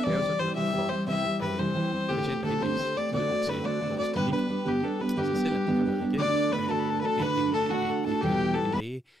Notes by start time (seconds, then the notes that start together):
0.04 C3 E3 G3 C4 G4 D5
0.23 G3 C4 G4
0.39 E3 G3 C4 G4 C5
0.55 C3 E3 G3 C4 G4 E5
0.73 E3 G3 C4 G4
0.89 G3 C4 G4 C5
1.07 C3 E3 G3 C4 G4 E5
1.24 G3 C4 G4
1.41 E3 G3 C4 G4 B4
1.59 C3 E3 G3 C4 G4 C5
1.75 E3 G3 C4 G4
1.92 G3 C4 G4
2.09 D3 A3 C4 G4
2.27 A3 C4 G4
2.43 D3 A3 C4 G4 A4
2.61 D3 A3 C4 G4 C5
2.78 D3 A3 C4 G4
2.96 A3 C4 G4 D5
3.12 D3 A3 C4 F#4 D5
3.30 A3 C4 F#4
3.46 D3 A3 C4 F#4 B4
3.63 D3 A3 C4 F#4 D5
3.80 D3 A3 C4 F#4
3.97 A3 C4 F#4 D5
4.15 G2 D3 G3 B3 D4 G4 B4
4.32 G3 B3 D4 G4 B4
4.48 G3 B3 D4 G4
4.65 G2 D3 G3 B3 D4 G4
4.82 G3 B3 D4 G4 A4
5.00 G3 B3 D4 G4 B4
5.16 G2 D3 G3 B3 D4 G4
5.33 G3 B3 D4 G4
5.50 G3 B3 D4 G4
5.67 G2 D3 G3 B3 D4 G4
5.85 G3 B3 D4 G4
6.00 G3 B3 D4 G4
6.18 D3 A3 D4 F#4 D5 D6
6.51 D3 A3 D4 F#4 B4 B5
6.68 D3 A3 D4 F#4 A4 A5
6.79 B5
6.90 A5
7.01 A3 D4 F#4 B4 A5
7.05 A4
7.19 D3 A3 D4 F#4 B4 B5
7.53 D3 A3 D4 F#4 A4 A5
7.70 D3 A3 D4 F#4 F#5
7.89 A4
8.04 A3 D4 F#4 A4 A5
8.21 E2 B2 E3 G3 B3 G4 G5
8.54 E3 G3 B3 G4 A4 A5
8.72 E2 B2 E3 G3 B3 G4 B4 B5